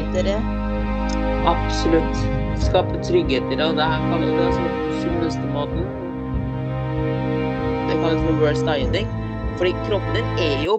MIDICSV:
0, 0, Header, 1, 11, 480
1, 0, Start_track
1, 0, Tempo, 618557
1, 2042, Time_signature, 5, 2, 24, 8
1, 8267, End_track
2, 0, Start_track
2, 0, Title_t, "Violin section"
2, 0, Program_c, 0, 48
2, 0, Note_on_c, 0, 87, 38
2, 0, Note_on_c, 0, 88, 37
2, 0, Note_on_c, 0, 94, 40
2, 814, Note_off_c, 0, 94, 0
2, 1774, Note_off_c, 0, 87, 0
2, 1774, Note_off_c, 0, 88, 0
2, 6851, Note_on_c, 0, 88, 42
2, 6852, Note_on_c, 0, 94, 39
2, 8267, Note_off_c, 0, 88, 0
2, 8267, Note_off_c, 0, 94, 0
2, 8267, End_track
3, 0, Start_track
3, 0, Title_t, "Celesta"
3, 0, Program_c, 1, 8
3, 0, Control_c, 1, 64, 127
3, 2040, Note_on_c, 1, 75, 52
3, 2056, Control_c, 1, 64, 0
3, 2168, Control_c, 1, 64, 127
3, 3450, Note_off_c, 1, 75, 0
3, 3962, Note_on_c, 1, 77, 45
3, 5371, Note_off_c, 1, 77, 0
3, 6856, Control_c, 1, 64, 0
3, 6982, Control_c, 1, 64, 127
3, 7803, Note_on_c, 1, 69, 28
3, 7804, Note_on_c, 1, 93, 40
3, 8267, Note_off_c, 1, 69, 0
3, 8267, Note_off_c, 1, 93, 0
3, 8267, End_track
4, 0, Start_track
4, 0, Title_t, "Violin section"
4, 0, Program_c, 2, 48
4, 0, Note_on_c, 2, 72, 56
4, 2011, Note_off_c, 2, 72, 0
4, 2038, Note_on_c, 2, 70, 61
4, 4409, Note_off_c, 2, 70, 0
4, 4445, Note_on_c, 2, 70, 59
4, 6813, Note_off_c, 2, 70, 0
4, 6844, Note_on_c, 2, 69, 50
4, 8267, Note_off_c, 2, 69, 0
4, 8267, End_track
5, 0, Start_track
5, 0, Title_t, "Ambient pad"
5, 0, Program_c, 3, 92
5, 0, Note_on_c, 3, 63, 50
5, 0, Note_on_c, 3, 68, 52
5, 0, Note_on_c, 3, 72, 50
5, 2007, Note_off_c, 3, 68, 0
5, 2007, Note_off_c, 3, 72, 0
5, 2009, Note_off_c, 3, 63, 0
5, 2041, Note_on_c, 3, 70, 56
5, 2043, Note_on_c, 3, 72, 51
5, 2046, Note_on_c, 3, 63, 58
5, 4412, Note_off_c, 3, 72, 0
5, 4413, Note_off_c, 3, 63, 0
5, 4441, Note_off_c, 3, 70, 0
5, 4448, Note_on_c, 3, 72, 53
5, 4450, Note_on_c, 3, 63, 51
5, 4450, Note_on_c, 3, 70, 48
5, 6814, Note_off_c, 3, 72, 0
5, 6815, Note_off_c, 3, 63, 0
5, 6815, Note_off_c, 3, 70, 0
5, 6840, Note_on_c, 3, 64, 49
5, 6840, Note_on_c, 3, 72, 53
5, 6842, Note_on_c, 3, 69, 50
5, 8267, Note_off_c, 3, 64, 0
5, 8267, Note_off_c, 3, 69, 0
5, 8267, Note_off_c, 3, 72, 0
5, 8267, End_track
6, 0, Start_track
6, 0, Title_t, "Violin section"
6, 0, Program_c, 4, 48
6, 0, Note_on_c, 4, 63, 62
6, 2007, Note_off_c, 4, 63, 0
6, 2036, Note_on_c, 4, 63, 71
6, 4408, Note_off_c, 4, 63, 0
6, 4437, Note_on_c, 4, 63, 61
6, 6809, Note_off_c, 4, 63, 0
6, 6835, Note_on_c, 4, 64, 59
6, 8267, Note_off_c, 4, 64, 0
6, 8267, End_track
7, 0, Start_track
7, 0, Title_t, "Viola section"
7, 0, Program_c, 5, 48
7, 0, Note_on_c, 5, 60, 62
7, 2010, Note_off_c, 5, 60, 0
7, 2040, Note_on_c, 5, 60, 69
7, 4410, Note_off_c, 5, 60, 0
7, 4437, Note_on_c, 5, 60, 59
7, 6808, Note_off_c, 5, 60, 0
7, 6847, Note_on_c, 5, 60, 58
7, 8267, Note_off_c, 5, 60, 0
7, 8267, End_track
8, 0, Start_track
8, 0, Title_t, "Cello section"
8, 0, Program_c, 6, 48
8, 0, Note_on_c, 6, 44, 63
8, 2009, Note_off_c, 6, 44, 0
8, 2045, Note_on_c, 6, 48, 65
8, 4434, Note_off_c, 6, 48, 0
8, 4443, Note_on_c, 6, 48, 58
8, 6812, Note_off_c, 6, 48, 0
8, 6845, Note_on_c, 6, 45, 57
8, 8267, Note_off_c, 6, 45, 0
8, 8267, End_track
9, 0, Start_track
9, 0, Title_t, "Double bass section"
9, 0, Program_c, 7, 48
9, 0, Note_on_c, 7, 32, 64
9, 2013, Note_off_c, 7, 32, 0
9, 2040, Note_on_c, 7, 36, 64
9, 4435, Note_off_c, 7, 36, 0
9, 4444, Note_on_c, 7, 36, 58
9, 6812, Note_off_c, 7, 36, 0
9, 6846, Note_on_c, 7, 33, 56
9, 8267, Note_off_c, 7, 33, 0
9, 8267, End_track
10, 0, Start_track
10, 0, Title_t, "Sub bass"
10, 0, Program_c, 8, 38
10, 0, Note_on_c, 8, 32, 61
10, 2043, Note_on_c, 8, 36, 61
10, 2054, Note_off_c, 8, 32, 0
10, 4434, Note_off_c, 8, 36, 0
10, 4439, Note_on_c, 8, 36, 60
10, 6841, Note_on_c, 8, 33, 62
10, 6853, Note_off_c, 8, 36, 0
10, 8267, Note_off_c, 8, 33, 0
10, 8267, End_track
11, 0, Start_track
11, 0, Title_t, "Taiko and cinematic ensemble drums"
11, 119, Note_on_c, 9, 41, 60
11, 196, Note_off_c, 9, 41, 0
11, 601, Note_on_c, 9, 41, 62
11, 678, Note_off_c, 9, 41, 0
11, 1077, Note_on_c, 9, 41, 69
11, 1154, Note_off_c, 9, 41, 0
11, 1437, Note_on_c, 9, 45, 63
11, 1515, Note_off_c, 9, 45, 0
11, 1558, Note_on_c, 9, 48, 74
11, 1636, Note_off_c, 9, 48, 0
11, 1680, Note_on_c, 9, 45, 81
11, 1758, Note_off_c, 9, 45, 0
11, 1801, Note_on_c, 9, 47, 77
11, 1879, Note_off_c, 9, 47, 0
11, 1917, Note_on_c, 9, 43, 86
11, 1994, Note_off_c, 9, 43, 0
11, 2036, Note_on_c, 9, 41, 76
11, 2114, Note_off_c, 9, 41, 0
11, 2522, Note_on_c, 9, 41, 62
11, 2599, Note_off_c, 9, 41, 0
11, 3002, Note_on_c, 9, 41, 57
11, 3079, Note_off_c, 9, 41, 0
11, 3480, Note_on_c, 9, 41, 69
11, 3557, Note_off_c, 9, 41, 0
11, 3961, Note_on_c, 9, 41, 68
11, 4039, Note_off_c, 9, 41, 0
11, 4435, Note_on_c, 9, 41, 73
11, 4512, Note_off_c, 9, 41, 0
11, 4917, Note_on_c, 9, 41, 71
11, 4994, Note_off_c, 9, 41, 0
11, 5400, Note_on_c, 9, 41, 59
11, 5477, Note_off_c, 9, 41, 0
11, 5882, Note_on_c, 9, 41, 65
11, 5959, Note_off_c, 9, 41, 0
11, 6360, Note_on_c, 9, 41, 69
11, 6438, Note_off_c, 9, 41, 0
11, 6841, Note_on_c, 9, 41, 77
11, 6918, Note_off_c, 9, 41, 0
11, 7322, Note_on_c, 9, 41, 63
11, 7400, Note_off_c, 9, 41, 0
11, 7801, Note_on_c, 9, 41, 51
11, 7878, Note_off_c, 9, 41, 0
11, 8267, End_track
0, 0, End_of_file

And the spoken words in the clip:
lettere. Absolutt. Skape trygghet i det. Og det, her det er altså den sunneste måten. Det kalles reverse dieting. Fordi kroppen din er jo